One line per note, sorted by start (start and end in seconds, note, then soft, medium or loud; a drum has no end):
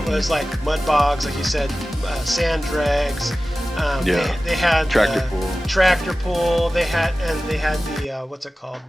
0.07 0.15 F1 loud
0.07 0.32 G3 medium
0.07 0.32 C4 medium
0.07 0.32 F4 medium
0.07 0.32 C5 medium
0.07 0.32 F5 medium
0.07 kick loud
0.07 closed hi-hat medium
0.07 ride medium
0.18 clap soft
0.18 closed hi-hat soft
0.30 0.39 F1 loud
0.30 open hi-hat loud
0.42 0.51 G3 medium
0.42 0.51 C4 medium
0.42 0.51 F4 medium
0.42 0.51 C5 medium
0.42 0.51 G5 medium
0.42 closed hi-hat medium
0.53 0.70 F1 loud
0.53 0.69 G3 medium
0.53 0.69 C4 medium
0.53 0.69 F4 medium
0.53 0.69 C5 medium
0.53 0.69 F5 medium
0.53 kick loud
0.53 clap loud
0.53 closed hi-hat medium
0.53 ride medium
0.65 closed hi-hat soft
0.76 0.94 F1 medium
0.76 0.96 G3 medium
0.76 0.96 C4 medium
0.76 0.96 F4 medium
0.76 0.96 C5 medium
0.76 0.96 F5 medium
0.76 open hi-hat loud
0.88 closed hi-hat medium
1.00 1.17 F1 medium
1.00 1.09 G3 medium
1.00 1.09 C4 medium
1.00 1.09 F4 medium
1.00 1.09 C5 medium
1.00 1.09 G5 loud
1.00 kick loud
1.00 closed hi-hat medium
1.00 ride medium
1.11 1.21 G3 medium
1.11 1.21 C4 medium
1.11 1.21 F4 medium
1.11 1.21 C5 medium
1.11 1.21 G5 medium
1.11 closed hi-hat soft
1.23 1.32 F2 medium
1.23 1.32 G3 medium
1.23 1.32 C4 medium
1.23 1.32 F4 medium
1.23 1.32 C5 medium
1.23 1.32 G5 medium
1.23 snare medium
1.23 open hi-hat loud
1.35 1.43 F2 medium
1.35 1.45 G3 medium
1.35 1.45 C4 medium
1.35 1.45 F4 medium
1.35 1.45 C5 medium
1.35 1.45 D#5 medium
1.35 open hi-hat medium
1.46 1.63 F1 medium
1.46 1.67 G3 medium
1.46 1.67 C4 medium
1.46 1.67 F4 medium
1.46 1.67 C5 medium
1.46 1.67 A5 loud
1.46 kick loud
1.46 snare medium
1.46 clap loud
1.46 closed hi-hat medium
1.46 ride medium
1.58 snare medium
1.58 closed hi-hat soft
1.69 1.78 F2 medium
1.69 1.90 G3 loud
1.69 1.90 C4 medium
1.69 1.90 F4 medium
1.69 1.90 C5 medium
1.69 1.90 G5 loud
1.69 snare medium
1.69 open hi-hat loud
1.81 snare medium
1.81 closed hi-hat medium
1.93 2.01 A#1 loud
1.93 2.18 A#3 medium
1.93 2.18 C4 medium
1.93 2.18 F4 medium
1.93 2.18 C5 medium
1.93 2.18 F5 medium
1.93 kick loud
1.93 closed hi-hat medium
1.93 crash medium
1.93 ride medium
2.16 2.25 A#1 loud
2.16 open hi-hat loud
2.28 2.38 A#3 medium
2.28 2.38 C4 medium
2.28 2.38 F4 medium
2.28 2.38 C5 medium
2.28 2.38 G5 medium
2.28 closed hi-hat medium
2.39 2.56 A#1 loud
2.39 2.55 A#3 medium
2.39 2.55 C4 medium
2.39 2.55 F4 medium
2.39 2.55 C5 medium
2.39 2.55 F5 loud
2.39 kick loud
2.39 clap loud
2.39 closed hi-hat medium
2.39 ride medium
2.51 closed hi-hat soft
2.62 2.80 A#1 medium
2.62 2.82 A#3 medium
2.62 2.82 C4 medium
2.62 2.82 F4 medium
2.62 2.82 C5 medium
2.62 2.82 F5 medium
2.62 open hi-hat loud
2.74 closed hi-hat medium
2.86 3.03 A#1 medium
2.86 2.95 A#3 medium
2.86 2.95 C4 medium
2.86 2.95 F4 medium
2.86 2.95 C5 medium
2.86 2.95 G5 loud
2.86 kick loud
2.86 closed hi-hat medium
2.86 ride medium
2.97 3.13 A#3 medium
2.97 3.13 C4 medium
2.97 3.13 F4 medium
2.97 3.13 C5 medium
2.97 3.13 G5 medium
2.97 closed hi-hat soft
3.09 3.18 A#1 medium
3.09 open hi-hat loud
3.21 3.29 A#2 medium
3.21 3.30 A#3 medium
3.21 3.30 C4 medium
3.21 3.29 F4 medium
3.21 3.30 C5 medium
3.21 3.30 G5 medium
3.21 closed hi-hat medium
3.32 3.49 A#1 medium
3.32 3.53 A#3 medium
3.32 3.53 C4 medium
3.32 3.53 F4 medium
3.32 3.53 C5 medium
3.32 3.53 F5 medium
3.32 kick loud
3.32 clap loud
3.32 closed hi-hat medium
3.32 ride medium
3.44 closed hi-hat soft
3.56 3.73 A#1 medium
3.56 3.76 A#3 loud
3.56 3.76 C4 medium
3.56 3.76 F4 medium
3.56 3.76 C5 medium
3.56 3.76 G5 loud
3.56 open hi-hat loud
3.67 closed hi-hat medium
3.79 3.87 A#1 loud
3.79 4.04 A#3 medium
3.79 4.04 C4 medium
3.79 4.04 F4 medium
3.79 4.04 C5 medium
3.79 4.04 F5 medium
3.79 kick loud
3.79 closed hi-hat medium
3.79 ride medium
3.90 clap soft
4.02 4.11 A#1 loud
4.02 open hi-hat loud
4.14 4.24 A#3 medium
4.14 4.24 C4 medium
4.14 4.24 F4 medium
4.14 4.24 C5 medium
4.14 4.24 G5 medium
4.14 closed hi-hat medium
4.25 4.42 A#1 loud
4.25 4.41 A#3 medium
4.25 4.41 C4 medium
4.25 4.41 F4 medium
4.25 4.41 C5 medium
4.25 4.41 F5 medium
4.25 kick loud
4.25 clap loud
4.25 closed hi-hat medium
4.25 ride medium
4.37 closed hi-hat soft
4.49 4.66 A#1 medium
4.49 4.68 A#3 medium
4.49 4.68 C4 medium
4.49 4.68 F4 medium
4.49 4.68 C5 medium
4.49 4.68 F5 medium
4.49 open hi-hat loud
4.60 closed hi-hat medium
4.72 4.89 A#1 medium
4.72 4.81 A#3 medium
4.72 4.81 C4 medium
4.72 4.81 F4 medium
4.72 4.81 C5 medium
4.72 4.81 G5 loud
4.72 kick loud
4.72 closed hi-hat medium
4.72 ride medium
4.83 4.99 A#3 medium
4.83 4.99 C4 medium
4.83 4.99 F4 medium
4.83 4.99 C5 medium
4.83 4.99 G5 medium
4.83 closed hi-hat soft
4.95 5.04 A#1 medium
4.95 open hi-hat loud
5.07 5.15 A#2 medium
5.07 5.16 A#3 medium
5.07 5.16 C4 medium
5.07 5.16 F4 medium
5.07 5.16 C5 medium
5.07 5.16 G5 medium
5.07 open hi-hat medium
5.18 5.35 A#1 medium
5.18 5.39 A#3 medium
5.18 5.39 C4 medium
5.18 5.39 F4 medium
5.18 5.39 C5 medium
5.18 5.39 F5 medium
5.18 kick loud
5.18 clap loud
5.18 closed hi-hat medium
5.18 ride medium
5.30 closed hi-hat soft
5.41 5.59 A#1 medium
5.41 5.62 A#3 medium
5.41 5.62 C4 medium
5.41 5.62 F4 medium
5.41 5.62 C5 medium
5.41 5.62 G5 loud
5.41 open hi-hat loud
5.53 closed hi-hat medium
5.65 5.73 G1 loud
5.65 5.90 A#3 medium
5.65 5.90 D4 medium
5.65 5.90 G4 medium
5.65 5.90 D5 medium
5.65 5.90 G5 medium
5.65 kick loud
5.65 closed hi-hat medium
5.65 ride medium
5.88 5.97 G1 loud
5.88 open hi-hat loud
6.00 6.10 A#3 medium
6.00 6.10 D4 medium
6.00 6.10 G4 medium
6.00 6.10 D5 medium
6.00 6.10 A5 medium
6.00 closed hi-hat medium
6.11 6.29 G1 loud
6.11 6.27 A#3 medium
6.11 6.27 D4 medium
6.11 6.27 G4 medium
6.11 6.27 D5 medium
6.11 6.27 G5 medium
6.11 kick loud
6.11 clap loud
6.11 closed hi-hat medium
6.11 ride medium
6.23 closed hi-hat soft
6.34 6.52 G1 medium
6.34 6.54 A#3 medium
6.34 6.54 D4 medium
6.34 6.54 G4 medium
6.34 6.54 D5 medium
6.34 6.54 G5 medium
6.34 open hi-hat loud
6.46 closed hi-hat medium
6.58 6.75 G1 medium
6.58 6.67 A#3 medium
6.58 6.67 D4 medium
6.58 6.67 G4 medium
6.58 6.67 D5 medium
6.58 6.67 A5 loud
6.58 kick loud
6.58 closed hi-hat medium
6.58 ride medium
6.69 6.85 A#3 medium
6.69 6.85 D4 medium
6.69 6.85 G4 medium
6.69 6.85 D5 medium
6.69 6.85 A5 medium
6.69 closed hi-hat soft
6.81 6.90 G1 medium
6.81 open hi-hat loud
6.93 7.01 G2 medium
6.93 7.02 A#3 medium
6.93 7.02 D4 medium
6.93 7.02 G4 medium
6.93 7.02 D5 medium
6.93 7.02 A5 medium
6.93 closed hi-hat medium
7.04 7.22 G1 medium
7.04 7.25 A#3 medium
7.04 7.25 D4 medium
7.04 7.25 G4 medium
7.04 7.25 D5 medium
7.04 7.25 G5 medium
7.04 kick loud
7.04 clap loud
7.04 closed hi-hat medium
7.04 ride medium
7.16 closed hi-hat soft
7.27 7.45 G1 medium
7.27 7.48 A#3 medium
7.27 7.48 D4 medium
7.27 7.48 G4 medium
7.27 7.48 D5 medium
7.27 7.48 A5 loud
7.27 open hi-hat loud
7.39 closed hi-hat medium
7.51 7.59 G1 loud
7.51 7.76 A#3 medium
7.51 7.76 D4 medium
7.51 7.76 G4 medium
7.51 7.76 D5 medium
7.51 7.76 G5 medium
7.51 kick loud
7.51 closed hi-hat medium
7.51 ride medium
7.62 clap soft
7.74 7.83 G1 loud
7.74 open hi-hat loud
7.86 7.96 A#3 medium
7.86 7.96 D4 medium
7.86 7.96 G4 medium
7.86 7.96 D5 medium
7.86 7.96 A5 medium
7.86 closed hi-hat medium
7.97 8.05 G1 loud
7.97 8.05 A#3 medium
7.97 8.05 D4 medium
7.97 8.05 G4 medium
7.97 8.05 D5 medium
7.97 8.05 G5 medium
7.97 kick loud
7.97 clap loud
7.97 closed hi-hat medium
7.97 ride medium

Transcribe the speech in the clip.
it was like mud bogs, like you said, uh, sand drags. Um, Yeah. they, they had Tractor the pull, tractor pool. They had and they had the uh, what's it called?